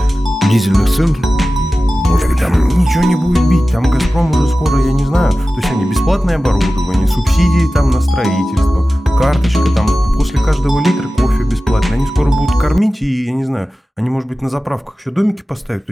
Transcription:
Already playing: F#1 A3 C#4 F#4
0.09 closed hi-hat
0.25 A5
0.42 A3 C#4 F#4 B5, snare, clap, closed hi-hat
0.74 F#1 A3 C#4 F#4 C#6, kick, closed hi-hat
1.07 closed hi-hat
1.23 E1 A3 C#4 F#4 B5, kick, cross-stick
1.40 snare, clap, closed hi-hat
1.56 B5
1.72 F#1 A3 C#4 F#4, kick, closed hi-hat
1.89 A5
2.05 B1 B3 D#4 F#4 C#6, kick, closed hi-hat
2.38 closed hi-hat
2.54 B1 B3 D#4 F#4 B5, kick
2.70 closed hi-hat
2.86 A5
3.02 B3 D#4 F#4 B5, closed hi-hat
3.35 B1 B3 D#4 F#4 C#6, closed hi-hat
3.68 closed hi-hat
3.84 A1 B3 D#4 F#4 B5, kick, cross-stick
4.00 snare, clap, closed hi-hat
4.33 B1 B3 D#4 F#4 B5, closed hi-hat
4.65 F#1 A3 C#4 F#4 C#6, kick, closed hi-hat
4.99 closed hi-hat
5.14 F#1 A3 C#4 F#4 B5, kick
5.31 closed hi-hat
5.47 A5
5.63 A3 C#4 F#4 B5, snare, clap, closed hi-hat
5.96 F#1 A3 C#4 F#4 C#6, kick, closed hi-hat
6.29 closed hi-hat
6.45 E1 A3 C#4 F#4 B5, kick, cross-stick
6.61 snare, clap, closed hi-hat
6.78 B5
6.94 F#1 A3 C#4 F#4, kick, closed hi-hat
7.10 A5
7.26 C#2 G#3 C#4 E4 C#6, kick, closed hi-hat
7.59 closed hi-hat
7.75 C#2 G#3 C#4 E4 C#6, kick
7.92 closed hi-hat
8.08 G#5
8.24 G#3 C#4 E4 B5, closed hi-hat
8.57 C#2 G#3 C#4 E4 C#6, kick, closed hi-hat
8.90 closed hi-hat
9.06 B1 G#3 C#4 E4 B5, kick, cross-stick
9.22 snare, closed hi-hat
9.33 snare
9.44 snare
9.55 C#2 G#3 C#4 E4 C#6, snare, closed hi-hat
9.66 snare
9.77 snare
9.87 F#1 A3 C#4 F#4 C#6, kick, closed hi-hat
10.20 closed hi-hat
10.36 F#1 A3 C#4 F#4 B5, kick
10.53 closed hi-hat
10.69 A5
10.85 A3 C#4 F#4 B5, snare, clap, closed hi-hat
11.18 F#1 A3 C#4 F#4 C#6, kick, closed hi-hat
11.51 closed hi-hat
11.67 E1 A3 C#4 F#4 B5, kick, cross-stick
11.83 snare, clap, closed hi-hat
11.99 B5
12.16 F#1 A3 C#4 F#4, kick, closed hi-hat
12.32 A5
12.48 B1 B3 D#4 F#4 C#6, kick, closed hi-hat

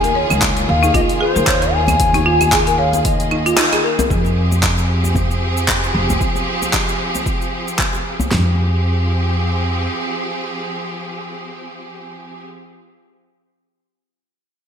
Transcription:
Already playing: D#2 D#3 A#3 F4 G#4 G#5
0.04 A#4, open hi-hat, djembe tone, shaker
0.15 C#5
0.30 C#2, djembe tone, claves, shaker
0.42 kick, clap, open hi-hat, shaker
0.57 open hi-hat, djembe slap, shaker
0.68 D#2 F5
0.83 D#4, djembe tone, shaker
0.94 F4 D#5, kick, open hi-hat, djembe bass, shaker
1.09 open hi-hat, shaker
1.21 G#4 C5
1.36 D#2 A#4, shaker
1.47 C#5, kick, clap, open hi-hat, shaker
1.62 open hi-hat, shaker
1.74 G#5
1.87 open hi-hat, djembe slap, djembe bass, claves, shaker
2.00 kick, open hi-hat, shaker
2.13 D#4, open hi-hat, djembe tone, djembe bass, shaker
2.26 F4
2.41 open hi-hat, djembe tone, claves, shaker
2.52 G#4, kick, clap, open hi-hat, shaker
2.67 A#4, open hi-hat, djembe slap, shaker
2.78 C#5 F5
2.93 open hi-hat, djembe tone, shaker
2.99 F5
3.05 D#5, kick, open hi-hat, shaker
3.20 open hi-hat, shaker
3.31 D#4, djembe slap, claves
3.46 F4, open hi-hat, shaker
3.57 D#4, clap, open hi-hat, djembe slap, shaker
3.72 G#4, open hi-hat, djembe slap, claves, shaker
3.84 A#4
3.99 A#4, open hi-hat, djembe slap, djembe bass, shaker
4.10 F2 F3 C4 G4 G#4, kick, shaker
4.25 djembe tone, shaker
4.51 djembe tone, shaker
4.63 kick, clap, shaker
4.78 djembe slap, shaker
5.04 djembe tone, shaker
5.15 kick, djembe bass, shaker
5.31 shaker
5.57 shaker
5.68 kick, clap, shaker
5.84 shaker
5.95 F1
6.09 djembe slap, djembe bass, shaker
6.21 kick, shaker
6.35 djembe tone, shaker
6.62 djembe tone, shaker
6.73 kick, clap, shaker
6.89 djembe slap, shaker
7.15 djembe tone, shaker
7.26 kick, shaker
7.42 shaker
7.68 shaker
7.78 kick, clap, djembe slap, shaker
7.93 djembe slap, shaker
8.20 djembe bass, shaker
8.31 F2 F3 C4 G4 G#4, snare, floor tom

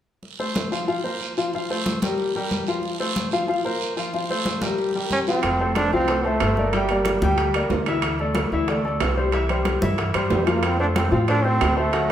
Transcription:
0.23 high conga, long guiro
0.39 A3 A4 C5, high conga
0.55 high conga, short guiro
0.72 F3 F4 F5, high conga, short guiro
0.88 F3 F4 F5, high conga, long guiro
1.04 A#3 A#4 C5, high conga
1.21 high conga, short guiro
1.37 F3 F4 F5, short guiro
1.53 F3 F4 F5, high conga, long guiro
1.70 A3 A4 C5, high conga
1.86 high conga, short guiro
2.02 G3 G4 A#4, high conga, short guiro
2.18 high conga, long guiro
2.35 G3 G4 A#4, high conga
2.51 high conga, short guiro
2.67 F3 F4 F5, high conga, short guiro
2.83 high conga, long guiro
3.00 A3 A4 C5, high conga
3.15 high conga, short guiro
3.31 F3 F4 F5, high conga, short guiro
3.48 F3 F4 F5, high conga, long guiro
3.65 A#3 A#4 C5, high conga
3.81 high conga, short guiro
3.97 F3 F4 F5, short guiro
4.13 F3 F4 F5, high conga, long guiro
4.29 A3 A4 C5, high conga
4.46 high conga, short guiro
4.62 G3 G4 A#4, high conga, short guiro
4.78 high conga, long guiro
4.94 G3 G4 A#4, high conga
5.11 C#4, high conga, short guiro
5.27 F3 C4 F4 F5, high conga, short guiro
5.43 F1, high bongo, high conga, high timbale
5.59 A3 A4 C5, high conga
5.75 D4, high bongo, high conga, high timbale, low timbale
5.92 C2 F3 C4 F4 F5, high bongo, high conga
6.08 A3 A4 C5, high bongo, high conga, high timbale
6.25 A3 A4 C5, high bongo, high conga
6.40 G1, high bongo, low bongo, high conga, high timbale, low timbale
6.57 A#3 A#4 D5, high bongo, high conga
6.73 G3 G4 G5, high bongo, high conga, high timbale
6.89 G3 A#3 A#4 D5, high conga, high timbale
7.05 high bongo, high conga, high timbale, low timbale
7.21 D2 G3 G4 G5, high conga
7.38 high bongo, high conga, high timbale
7.54 A#3 A#4 D5, high bongo, high conga, high timbale
7.70 D2, high bongo, low bongo, high conga, low timbale
7.86 E3 E4 E5, high bongo, high conga, high timbale
8.02 high bongo, high conga, high timbale
8.19 A3 A4 D5, high conga
8.35 high bongo, high conga, high timbale, low timbale
8.52 D2 E3 E4 E5, high bongo, high conga
8.68 A3 A4 D5, high bongo, high conga, high timbale
8.84 A3 A4 D5, high bongo, high conga
9.00 C2, high bongo, low bongo, high conga, high timbale, low timbale
9.17 G3 G4 C5, high bongo
9.32 E3 E4 E5, high bongo, high conga, high timbale
9.49 G3 G4 C5, high conga, high timbale
9.65 high bongo, high conga, high timbale, low timbale
9.82 G2 E3 E4 E5, high bongo, high conga
9.98 high bongo, high conga, high timbale
10.14 G2 G3 G4 C5, high bongo, high conga, high timbale
10.30 F2 G3, high bongo, low bongo, high conga, low timbale
10.47 F3 A#3 F4 F5, high bongo, high conga, high timbale
10.63 C4, high bongo, high conga, high timbale
10.79 A3 D4 A4 C5, high conga
10.96 C4, high bongo, high conga, high timbale, low timbale
11.12 A2 F3 C4 F4 F5, high bongo, high conga
11.28 A3 D4 A4 C5, high bongo, high conga, high timbale
11.44 A3 C4 A4 C5, high bongo, high conga
11.61 D2, high bongo, low bongo, high conga, high timbale, low timbale
11.77 A3 A4 C5, high bongo
11.93 F#3 F#4 F#5, high bongo, high conga, high timbale

